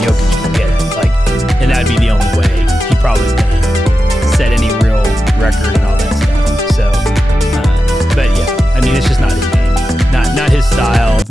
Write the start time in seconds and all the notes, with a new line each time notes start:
0.02 snare
0.07 E2 G3 E4 B4 B5, kick, closed hi-hat, crash, impact, shaker
0.21 closed hi-hat
0.32 B4, open hi-hat, shaker
0.44 E2, cross-stick, closed hi-hat, shaker
0.54 E4 D5 D6, kick, cross-stick, clap, closed hi-hat, shaker
0.68 E4, closed hi-hat
0.79 E2, open hi-hat, shaker
0.91 G4, closed hi-hat, shaker
1.02 B1 E5 B5 E6, kick, closed hi-hat, shaker
1.26 B1 G3 E4 G4 B4, open hi-hat, shaker
1.39 closed hi-hat, shaker
1.49 E4 F#5 F#6, kick, clap, closed hi-hat, shaker
1.62 E2 E4, closed hi-hat
1.74 open hi-hat, shaker
1.86 G4, closed hi-hat, shaker
1.96 E2 G3 E4 B4 E5 E6, kick, closed hi-hat, shaker
2.10 closed hi-hat
2.20 B4 G5 G6, open hi-hat, shaker
2.33 E2, cross-stick, closed hi-hat, shaker
2.44 E4, kick, cross-stick, clap, closed hi-hat, shaker
2.57 E4, closed hi-hat
2.67 E2 F#5 F#6, open hi-hat, shaker
2.80 G4, closed hi-hat, shaker
2.90 B1 E5 B5 E6, kick, closed hi-hat, shaker
3.15 B1 G3 E4 G4 B4, open hi-hat, shaker
3.28 closed hi-hat, shaker
3.38 E4 G5 G6, kick, clap, closed hi-hat, shaker
3.51 E2 E4, closed hi-hat
3.63 G3 E4 B4, open hi-hat, shaker
3.75 G4, closed hi-hat, shaker
3.85 D2 G3 D4 A4 C5 C6, kick, closed hi-hat, shaker
3.99 closed hi-hat
4.10 A4, open hi-hat, shaker
4.22 D2, cross-stick, closed hi-hat, shaker
4.32 D4 D5 D6, kick, cross-stick, clap, closed hi-hat, shaker
4.46 D4, closed hi-hat
4.57 D2, open hi-hat, shaker
4.70 G4, closed hi-hat, shaker
4.79 A1 E5 A5 E6, kick, closed hi-hat, shaker
5.04 A1 G3 D4 G4 A4, open hi-hat, shaker
5.17 closed hi-hat, shaker
5.27 D4 F#5 F#6, kick, clap, closed hi-hat, shaker
5.40 D2 D4, closed hi-hat
5.52 open hi-hat, shaker
5.64 G4, closed hi-hat, shaker
5.74 D2 G3 D4 A4 E5 E6, kick, closed hi-hat, shaker
5.88 closed hi-hat
5.99 A4, open hi-hat, shaker
6.11 D2, cross-stick, closed hi-hat, shaker
6.21 D4 D5 D6, kick, cross-stick, clap, closed hi-hat, shaker
6.35 D4, closed hi-hat
6.45 D2 D5 D6, open hi-hat, shaker
6.59 G4, closed hi-hat, shaker
6.70 A1 A5, kick, closed hi-hat, shaker
6.93 A1 G5, open hi-hat, shaker
7.06 G3 D4 A4, closed hi-hat, shaker
7.17 D4, kick, clap, closed hi-hat, shaker
7.29 D2 A4, closed hi-hat
7.41 A4, open hi-hat, shaker
7.53 D4, closed hi-hat, shaker
7.63 E2 G3 E4 B4 B5, kick, closed hi-hat, shaker
7.77 closed hi-hat
7.88 B4, open hi-hat, ride, shaker
8.00 E2, cross-stick, closed hi-hat, shaker
8.10 E4 D5 D6, kick, cross-stick, clap, closed hi-hat, shaker
8.24 E4, closed hi-hat
8.35 E2, open hi-hat, ride, shaker
8.47 G4, closed hi-hat, shaker
8.58 B1 E5 B5 E6, kick, closed hi-hat, shaker
8.82 B1 G3 E4 G4 B4, open hi-hat, ride, shaker
8.95 closed hi-hat, shaker
9.05 E4 F#5 F#6, kick, clap, closed hi-hat, shaker
9.18 E2 E4, closed hi-hat
9.30 open hi-hat, ride, shaker
9.42 G4, closed hi-hat, shaker
9.52 E2 G3 E4 B4 E5 E6, kick, closed hi-hat, shaker
9.65 closed hi-hat
9.76 B4 G5 G6, open hi-hat, ride, shaker
9.89 E2, cross-stick, closed hi-hat, shaker
10.00 E4, kick, cross-stick, clap, closed hi-hat, shaker
10.13 E4, closed hi-hat
10.23 E2 F#5 F#6, open hi-hat, ride, shaker
10.36 G4, closed hi-hat, shaker
10.47 B1 E5 B5 E6, kick, closed hi-hat, shaker
10.71 B1 G3 E4 G4 B4, open hi-hat, ride, shaker
10.84 closed hi-hat, shaker
10.93 E4 G5 G6, kick, clap, closed hi-hat, shaker
11.07 E2 E4, closed hi-hat
11.19 G3 E4 B4, open hi-hat, ride